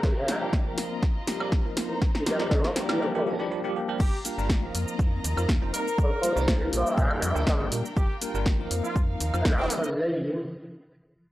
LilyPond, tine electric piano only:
\new Staff \with { instrumentName = "Tine electric piano" } { \time 4/4 \key f \mixolydian \tempo 4 = 121 r8 <f g bes d' g'>16 <f g bes d' g'>8 <f bes c' d' bes'>8. r8 <f g bes d' g'>16 <f g bes d' g'>8 <f bes c' ees' bes'>8. | r8 <f g bes d' g'>16 <f g bes d' g'>16 r8 <f g bes d' g'>16 <f g bes d' g'>16 <f g bes d' g'>16 <f g bes d' g'>16 <f g bes d' g'>16 <f g bes d' g'>16 <f g bes d' g'>16 <f g bes d' g'>16 <f g bes d' g'>16 <f g bes d' g'>16 | r8 <g bes d' f' bes'>16 <g bes d' f' bes'>8 <f bes c' ees' bes'>4. <f bes c' ees' bes'>16 r16 <f bes c' ees' c''>16 <g bes c' ees' bes'>16 r16 | r8 <g bes c' ees' bes'>16 <g bes c' ees' bes'>8 <g bes d' f' bes'>4. <g bes d' f' bes'>16 r16 <g bes d' f' c''>16 <g bes d' f' bes'>16 r16 |
r8 <g bes d' f' bes'>16 <g bes d' f' bes'>8 <f bes c' ees' bes'>4. <f bes c' ees' bes'>16 r16 <f bes c' ees' c''>16 <g bes c' ees' bes'>16 r16 | }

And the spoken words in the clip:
بها في ذاك الوقت هي القوس. والقوس عبارة عن عصا عن عصا لين